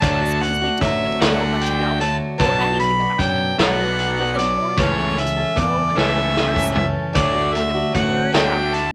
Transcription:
Already playing: harmonica A5
0.00 picked electric bass D2, steel-string acoustic guitar D3 F#3 A3 D4 F#4, kick, closed hi-hat
0.21 steel-string acoustic guitar A3 D4 F#4
0.41 overdriven electric guitar D3 A3, harmonica F#5, closed hi-hat
0.61 steel-string acoustic guitar A3 D4 F#4
0.81 picked electric bass A1, overdriven electric guitar D3, steel-string acoustic guitar F#3 A3 D4 F#4, harmonica E5, kick, closed hi-hat
1.20 picked electric bass D2, steel-string acoustic guitar D3 F#3 A3 D4 F#4, harmonica F#5, snare, closed hi-hat
1.39 steel-string acoustic guitar A3 D4 F#4
1.61 harmonica G5, closed hi-hat
1.79 steel-string acoustic guitar A3 D4 F#4
1.98 overdriven electric guitar D3, steel-string acoustic guitar F#3 A3 D4 F#4, harmonica A5, closed hi-hat
2.38 picked electric bass B1, steel-string acoustic guitar B2 F#3 B3 D4 F#4, harmonica A5, kick, closed hi-hat
2.59 steel-string acoustic guitar B3 D4 F#4
2.80 overdriven electric guitar B2 F#3, harmonica B5, closed hi-hat
2.99 steel-string acoustic guitar B3 D4 F#4
3.19 picked electric bass F#2, overdriven electric guitar B2, steel-string acoustic guitar F#3 B3 D4, harmonica G5, kick, closed hi-hat
3.58 picked electric bass B1, steel-string acoustic guitar B2 F#3 B3 D4 F#4, harmonica F#5, snare, closed hi-hat
3.79 steel-string acoustic guitar B3 D4 F#4
3.99 closed hi-hat
4.19 steel-string acoustic guitar B3 D4 F#4
4.38 overdriven electric guitar B2, steel-string acoustic guitar F#3 B3 D4 F#4, harmonica D5, closed hi-hat
4.78 picked electric bass C#2, steel-string acoustic guitar C#3 E3 A3 C#4 A4, harmonica C#5, kick, closed hi-hat
4.98 steel-string acoustic guitar A3 C#4 A4
5.16 overdriven electric guitar C#3 E3, harmonica E5, closed hi-hat
5.37 steel-string acoustic guitar A3 C#4 A4
5.56 picked electric bass E2, overdriven electric guitar C#3, steel-string acoustic guitar E3 A3 A4, harmonica D5, kick, closed hi-hat
5.96 picked electric bass C#2, steel-string acoustic guitar C#3 E3 A3 C#4 A4, harmonica E5, snare
6.15 steel-string acoustic guitar A3 C#4 A4
6.37 snare
6.54 steel-string acoustic guitar A3 C#4 A4, kick
6.73 overdriven electric guitar C#3, steel-string acoustic guitar E3 A3 C#4 A4, floor tom
7.13 picked electric bass D2, steel-string acoustic guitar D3 F#3 A3 D4 F#4, harmonica D5, kick, closed hi-hat
7.32 steel-string acoustic guitar A3 D4 F#4
7.53 overdriven electric guitar D3 A3, harmonica E5, closed hi-hat
7.74 steel-string acoustic guitar A3 D4 F#4
7.92 picked electric bass A1, steel-string acoustic guitar F#3 A3 D4, harmonica F#5, kick, closed hi-hat
7.96 overdriven electric guitar D3, steel-string acoustic guitar F#4
8.32 picked electric bass D2, steel-string acoustic guitar D3 F#3 A3 D4 F#4, harmonica G5, snare, closed hi-hat
8.52 steel-string acoustic guitar A3 D4 F#4
8.74 harmonica A5, closed hi-hat

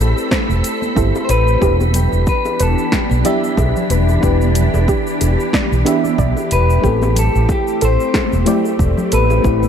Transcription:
Already playing: fm electric piano A3 C4 E4 G4 B4 D5, string machine A3 C4 A4, synth texture B5
0.00 fretless electric bass A1
0.18 shaker
0.31 synth arpeggio sound C5, kick, snare, shaker
0.49 fretless electric bass E1, high bongo, shaker
0.64 closed hi-hat, shaker
0.82 high conga, shaker
0.95 fretless electric bass G1, fm electric piano A3 C4 E4 G4 C5, synth arpeggio sound A4, kick, shaker
1.15 high bongo, shaker
1.25 clean electric guitar C5
1.29 fretless electric bass A1, clean electric guitar B4, synth arpeggio sound C5, closed hi-hat, shaker
1.48 shaker
1.59 fretless electric bass E1, string machine E3 D4 G4, fm electric piano B3 D4 E4 G4, synth arpeggio sound G4, kick, shaker
1.64 fm electric piano B4
1.81 high bongo, high conga, shaker
1.94 clean electric guitar G4, closed hi-hat, low conga, shaker
2.13 fretless electric bass E1, shaker
2.27 clean electric guitar B4, kick, shaker
2.45 high bongo, shaker
2.60 fretless electric bass E1, clean electric guitar A4, synth arpeggio sound B4, closed hi-hat, shaker
2.78 shaker
2.92 clean electric guitar G4, kick, snare, high bongo, shaker
3.10 fretless electric bass B1, high conga, shaker
3.24 fm electric piano B3 D4 E4 G4 E5, clean electric guitar G4, synth arpeggio sound D5, closed hi-hat, low conga, shaker
3.44 shaker
3.57 fretless electric bass B1, kick, high bongo, shaker
3.76 low conga, shaker
3.90 fretless electric bass E1, synth arpeggio sound B4, closed hi-hat, high conga, shaker
4.09 high bongo, shaker
4.20 fretless electric bass E1, fm electric piano B3 D4 E4 G4, kick, shaker
4.25 fm electric piano B4
4.41 high conga, shaker
4.55 closed hi-hat, low conga, shaker
4.74 fretless electric bass E1, high bongo, shaker
4.88 synth arpeggio sound G4, kick, shaker
5.07 shaker
5.21 fretless electric bass E1, closed hi-hat, high bongo, shaker
5.40 shaker
5.53 synth arpeggio sound D5, kick, snare, shaker
5.72 fretless electric bass B1, shaker
5.85 fm electric piano B3 D4 E4 G4 E5, closed hi-hat, high bongo, shaker
6.05 high conga, shaker
6.18 fretless electric bass B1, synth arpeggio sound D5, kick, shaker
6.37 high bongo, shaker
6.51 fretless electric bass E1, clean electric guitar B4, closed hi-hat, shaker
6.70 shaker
6.82 fretless electric bass A1, fm electric piano A3 C4 E4 G4, string machine A3 C4, synth arpeggio sound G4, kick, shaker
6.86 fm electric piano A4
7.02 high bongo, high conga, shaker
7.16 clean electric guitar A4, closed hi-hat, low conga, shaker
7.35 fretless electric bass A1, shaker
7.49 clean electric guitar G4, kick, high bongo, shaker
7.68 shaker
7.81 fretless electric bass A1, synth arpeggio sound A4, clean electric guitar C5, closed hi-hat, shaker
8.00 shaker
8.14 kick, snare, high bongo, shaker
8.32 fretless electric bass E1, high conga, shaker
8.45 fm electric piano A3 C4 E4 G4 D5, synth arpeggio sound C5, closed hi-hat, low conga, shaker
8.65 high bongo, shaker
8.79 fretless electric bass E1, kick, shaker
8.97 low conga, shaker
9.12 fretless electric bass A1, synth arpeggio sound A4, clean electric guitar B4, closed hi-hat, high conga, shaker
9.30 high bongo, shaker
9.42 fretless electric bass A1, fm electric piano A3 C4 E4 G4, kick, shaker
9.47 fm electric piano B4
9.63 high conga, shaker

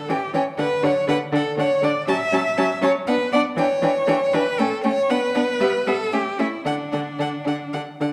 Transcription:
Already playing: cello A4
0.09 viola E3, violin C#4 G5, cello G4
0.34 viola E3, violin C#4 G5, cello C#5
0.57 viola D3, violin D4 F#5, cello B4
0.83 viola D3, violin D4 F#5, cello C#5
1.08 viola D3, violin D4 F#5, cello B4
1.32 viola D3, violin D4 F#5, cello A4
1.58 viola D3, violin D4 F#5, cello C#5
1.82 viola D3, violin D4 F#5, cello D5
2.08 viola F#3, violin C#4 A5, cello E5
2.32 viola F#3, violin C#4 A5
2.58 viola F#3, violin C#4 A5
2.82 viola F#3, violin C#4 A5, cello C#5
3.07 viola B3, violin D4 F#5, cello B4
3.33 viola B3, violin D4 F#5, cello D5
3.57 viola E3, violin D4 G5, cello C#5
3.82 viola E3, violin D4 G5
4.07 viola E3, violin D4 G5
4.33 viola E3, violin D4 G5, cello B4
4.59 viola A3, violin C#4 G5, cello A4
4.84 viola A3, violin C#4 G5, cello C#5
5.09 viola B3, violin D4 F#5, cello B4
5.35 viola B3, violin D4 F#5
5.60 viola G3, violin B3 E5
5.86 viola G3, violin B3 E5, cello A4
6.12 viola A3, violin C#4 E5, cello G4
6.39 viola A3, violin C#4 E5, cello E4
6.65 viola D3, violin D4 F#5, cello D4
6.92 viola D3, violin D4 F#5
7.19 viola D3, violin D4 F#5
7.45 viola D3, violin D4 F#5
7.73 viola D3, violin D4 F#5
8.01 viola D3, violin D4 F#5

